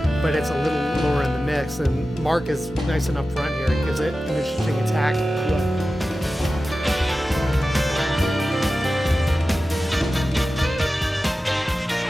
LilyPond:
<<
  \new Staff \with { instrumentName = "Tenor saxophone" } { \time 12/8 \key d \dorian \tempo 4. = 66 d'8 b2. r2 d''8 | c''16 bes'16 f'16 d'16 c'8 fis2. r8 d''8 r8 | c''16 bes'16 d''16 c''16 g'16 d'16 bes'16 g'16 c'16 bes16 c'4 r2 c''16 bes'16 | }
  \new Staff \with { instrumentName = "Upright piano" } { \time 12/8 \key d \dorian <b f' a'>8 <b f' a'>8 <b f' a'>8 <b f' a'>8 <b f' a'>8 <b f' a'>8 <b f' a'>8 <b f' a'>8 <b f' a'>8 <b f' a'>8 <b f' a'>8 <b f' a'>8 | <e' fis' c''>8 <e' fis' c''>8 <e' fis' c''>8 <e' fis' c''>8 <e' fis' c''>8 <e' fis' c''>8 <e' fis' c''>8 <e' fis' c''>8 <e' fis' c''>8 <e' fis' c''>8 <e' fis' c''>8 <e' fis' c''>8 | <e' bes' d''>8 <e' bes' d''>8 <e' bes' d''>8 <e' bes' d''>8 <e' bes' d''>8 <e' bes' d''>8 <e' bes' d''>8 <e' bes' d''>8 <e' bes' d''>8 <e' bes' d''>8 <e' bes' d''>8 <e' bes' d''>8 | }
  \new Staff \with { instrumentName = "Clean electric guitar" } { \time 12/8 \key d \dorian r4. <g, f b d'>8 r2 r8 <g, f b d'>8 r4 | <d a c' fis'>8 r4 <d a c' fis'>8 r2 r8 <d a c' fis'>8 r4 | <c g bes e'>8 r4 <c g bes e'>8 r2 r8 <c g bes e'>8 r4 | }
  \new Staff \with { instrumentName = "Tonewheel organ" } { \time 12/8 \key d \dorian <d f a b>1. | <fis a c' e'>1. | <g bes d' e'>1. | }
  \new Staff \with { instrumentName = "Fingered electric bass" } { \clef bass \time 12/8 \key d \dorian d,4. c,4. b,,4. c,4. | d,4. a,4. fis,4. d,4. | c,4. g,4. e,4. c,4. | }
  \new DrumStaff \with { instrumentName = "Drums" } \drummode { \time 12/8 <bd cymr>8 cymr8 cymr8 <cymr sn>8 cymr8 cymr8 <bd cymr>8 cymr8 cymr8 <cymr sn>8 cymr8 cymr8 | <bd cymr>8 cymr8 cymr8 <cymr sn>8 cymr8 cymr8 <bd cymr>8 cymr8 <cymr sn>8 <cymr sn>8 cymr8 <bd cymr>8 | <bd cymr>8 cymr8 cymr8 <cymr sn>8 cymr8 cymr8 <bd cymr>8 cymr8 <cymr sn>8 <cymr sn>8 cymr8 <bd cymr>8 | }
>>